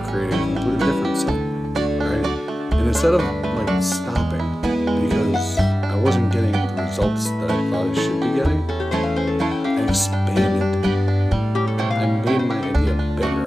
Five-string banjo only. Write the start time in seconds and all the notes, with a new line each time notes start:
Already playing: G3
0.08 C#4
0.32 E4
0.56 G3
0.81 B4
1.05 G4
1.28 A4
1.76 D5
2.00 D4
2.25 D5
2.48 A3
2.72 A3
2.95 D4
3.19 D4
3.43 A3
3.68 D4
3.92 D4
4.16 G#3
4.40 E4
4.64 E4
4.87 G#3
5.11 E4
5.35 B3
5.59 G3
5.83 D4
6.07 G4
6.31 D4
6.55 B3
6.78 D4
7.03 A3
7.50 A3
7.74 C#4
7.98 E4
8.22 G4
8.46 E4
8.70 C#4
8.94 A3
9.18 C#4
9.41 E4
9.65 G4
9.89 G3
10.13 D4
10.37 G4
10.61 D4
10.84 B3
11.08 D4
11.32 G3
11.56 C#4
11.80 G3
12.03 C#4
12.27 E4
12.50 G4
12.74 D4
12.99 D4
13.23 A3